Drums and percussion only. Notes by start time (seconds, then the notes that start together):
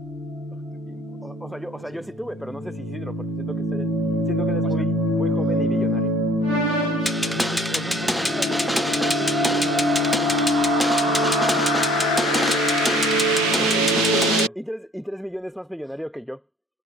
7.06 closed hi-hat, ride
7.23 closed hi-hat, ride
7.31 ride
7.40 snare, closed hi-hat, ride
7.57 closed hi-hat, ride
7.65 ride
7.74 closed hi-hat, ride
7.91 closed hi-hat, ride
8.08 snare, closed hi-hat, ride
8.16 snare
8.25 closed hi-hat, ride
8.42 closed hi-hat, ride
8.51 snare
8.59 closed hi-hat, ride
8.68 snare
8.76 snare, closed hi-hat, ride
8.84 snare
8.93 closed hi-hat, ride
9.01 snare
9.11 closed hi-hat, ride
9.27 closed hi-hat, ride
9.45 snare, closed hi-hat, ride
9.53 snare
9.62 closed hi-hat, ride
9.79 closed hi-hat, ride
9.96 closed hi-hat, ride
10.04 ride
10.13 snare, closed hi-hat, ride
10.30 closed hi-hat, ride
10.38 ride
10.47 closed hi-hat, ride
10.64 closed hi-hat, ride
10.80 snare, closed hi-hat, ride
10.90 snare
10.98 closed hi-hat, ride
11.15 closed hi-hat, ride
11.23 snare
11.32 closed hi-hat, ride
11.41 snare
11.49 snare, closed hi-hat, ride
11.58 snare
11.66 closed hi-hat, ride
11.74 snare
11.83 closed hi-hat, ride
12.00 closed hi-hat, ride
12.17 snare, closed hi-hat, ride
12.26 snare
12.34 snare, closed hi-hat, ride
12.42 snare, ride
12.47 snare, ride
12.51 closed hi-hat, ride
12.68 closed hi-hat, ride
12.78 ride
12.85 snare, closed hi-hat, ride
13.03 closed hi-hat, ride
13.11 ride
13.20 closed hi-hat, ride
13.36 closed hi-hat, ride
13.54 snare, closed hi-hat, ride
13.63 snare
13.71 closed hi-hat, ride
13.88 closed hi-hat, ride
13.96 snare
14.05 closed hi-hat, ride
14.14 snare
14.22 snare, closed hi-hat, ride
14.31 snare
14.39 closed hi-hat, ride